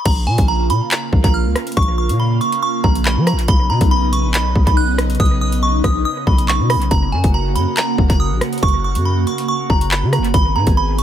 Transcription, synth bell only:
0.06 A#5
0.27 G#5
0.48 A#5
0.70 B5
0.91 A#5
1.24 A#5
1.34 F6
1.77 C#6
1.98 C#6
2.20 B5
2.41 C#6
2.63 C#6
2.84 A#5
3.05 B5
3.27 A#5
3.48 B5
3.70 A#5
3.91 B5
4.13 C#6
4.34 B5
4.67 B5
4.77 F#6
5.20 D#6
5.41 D#6
5.63 C#6
5.84 D#6
6.05 D#6
6.27 B5
6.48 C#6
6.70 B5
6.91 A#5
7.12 G#5
7.34 A#5
7.55 B5
7.77 A#5
8.10 A#5
8.20 D#6
8.63 C#6
8.84 C#6
9.05 B5
9.27 C#6
9.48 C#6
9.70 A#5
9.92 B5
10.13 A#5
10.34 B5
10.56 A#5
10.77 B5
10.99 C#6

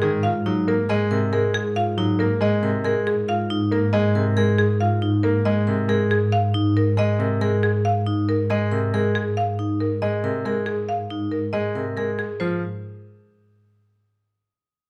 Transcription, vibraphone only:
0.25 F4
0.46 D#4
0.89 G#4
1.11 A#4
1.33 G#4
1.77 F4
1.98 D#4
2.42 G#4
2.63 A#4
2.85 G#4
3.28 F4
3.50 D#4
3.94 G#4
4.15 A#4
4.37 G#4
4.81 F4
5.02 D#4
5.45 G#4
5.67 A#4
5.89 G#4
6.54 D#4
6.97 G#4
7.20 A#4
7.41 G#4
8.07 D#4
8.50 G#4
8.71 A#4
8.94 G#4
9.59 D#4
10.02 G#4
10.24 A#4
10.46 G#4
11.10 D#4
11.54 G#4
11.75 A#4
11.97 G#4
12.40 F4

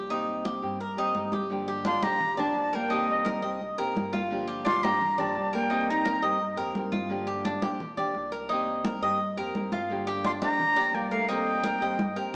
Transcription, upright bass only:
Already playing: C2
0.63 G2
1.15 G2
2.03 A#2
2.55 C2
3.42 C2
3.78 A1
3.95 G1
4.83 G2
5.35 C2
6.22 G2
6.57 F2
6.75 G2
7.63 A#2
8.14 C2
9.01 G2
9.37 F2
9.55 G2
10.42 D2
10.93 C2
11.81 G2
12.16 F2

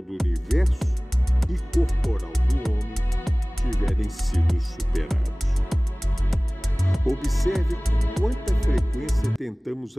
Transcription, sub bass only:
0.50 B1
1.11 B1
1.27 B1
1.72 B1
1.88 F#1
2.34 B1
2.95 E1
3.56 E1
3.72 E1
4.19 E1
4.34 E2
4.80 E1
5.41 F#1
6.02 F#1
6.18 F#1
6.63 F#1
6.78 F#2
7.24 F#1
7.85 A1
8.47 A1
8.62 A1
9.08 A1
9.23 A2

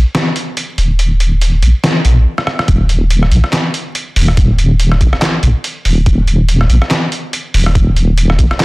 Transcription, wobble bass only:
0.78 D#1
1.62 A#1
2.05 A#1
2.68 D#1
3.32 A#1
4.16 D#1
5.01 A#1
5.43 A#1
5.85 D#1
6.06 D#1
6.70 A#1
7.54 D#1
8.39 A#1

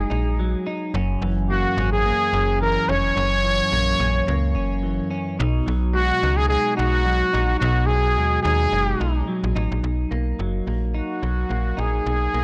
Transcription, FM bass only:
0.11 A#1
0.94 F#1
1.22 F#1
1.77 G#1
2.33 F#1
2.89 F1
3.17 F#1
3.72 A#1
4.00 A#1
4.28 C#2
4.56 F#1
5.40 B1
5.68 B1
6.23 C#2
6.79 B1
7.34 A#1
7.62 B1
8.16 D#2
8.45 D#2
8.72 F#1
9.01 B1
9.44 A#1
9.56 A1
9.72 A#1
9.84 B1
10.12 B1
10.39 F#1
10.67 A#1
11.23 B1
11.50 A#1
11.78 A#1
12.06 B1
12.34 B1

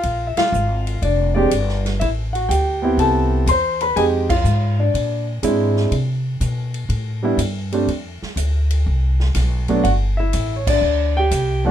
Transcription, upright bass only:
0.04 A#1
0.36 muted upright bass stroke
0.52 G#1
1.02 F1
1.51 G1
2.01 A1
2.49 D2
2.97 C2
3.46 E2
3.97 F2
4.44 G#2
4.94 A#2
5.43 G#2
5.91 C3
6.41 B2
6.89 A2
7.37 G2
7.87 F2
8.22 muted upright bass stroke
8.36 D2
8.86 C2
9.35 B1
9.84 G1
10.34 A1
10.81 D2
11.31 C2

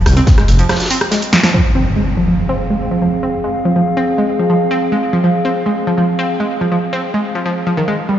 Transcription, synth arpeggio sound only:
0.17 C4
0.38 G#3
0.59 F3
0.69 F3
0.91 C4
1.12 G#3
1.33 F3
1.43 F3
1.54 F3
1.75 C4
1.96 G#3
2.17 F3
2.28 F3
2.49 C4
2.70 G#3
2.91 F3
3.02 F3
3.23 C4
3.44 G#3
3.65 F3
3.76 F3
3.97 C4
4.18 G#3
4.39 F3
4.50 F3
4.71 C4
4.92 G#3
5.13 F3
5.24 F3
5.45 C4
5.66 G#3
5.87 F3
5.98 F3
6.19 C4
6.40 G#3
6.61 F3
6.72 F3
6.93 C4
7.14 G#3
7.35 F3
7.45 F3
7.67 F3
7.77 D#3
7.88 G#3
8.09 G3

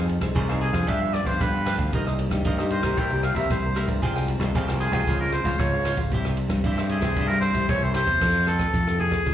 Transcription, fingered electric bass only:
Already playing: F2
0.20 C2
0.36 C2
0.73 F2
0.88 G2
1.25 G2
1.41 G2
1.77 D2
1.93 C2
2.30 G2
2.45 G2
2.82 C2
2.98 C2
3.35 C2
3.50 C2
3.87 G2
4.03 C2
4.39 C2
4.55 C2
4.92 C2
5.07 C#2
5.44 C#2
5.59 C#2
5.96 G#1
6.12 C2
6.48 G2
6.64 G2
7.01 C2
7.16 G2
7.53 C2
7.69 C2
8.06 E2
8.21 F2
8.74 F2
9.26 C#2

